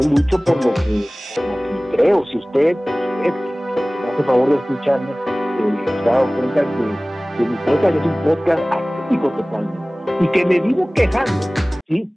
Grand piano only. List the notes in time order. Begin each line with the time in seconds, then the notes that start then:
0.47 C4 E4 G4 C5
1.36 B3 D4 F#4 G4 B4
2.86 B3 D4 F#4 G4 B4
3.76 B3 D4 F#4 G4 B4
5.27 B3 D4 F#4 G4 B4
5.86 G2 B3 D4 E4 G4 B4
7.67 G2 B3 D4 E4 G4 B4
8.57 G3 C4 E4 G4 C5
10.07 G3 C4 E4 G4 C5
10.97 B3 D4 F#4 G4 B4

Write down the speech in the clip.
lucho por lo que, por lo que creo. Si usted, usted que, me hace favor de escucharme, eh, pues se ha dado cuenta que, que mi podcast es un podcast atípico totalmente. Y que me vivo quejando, sí,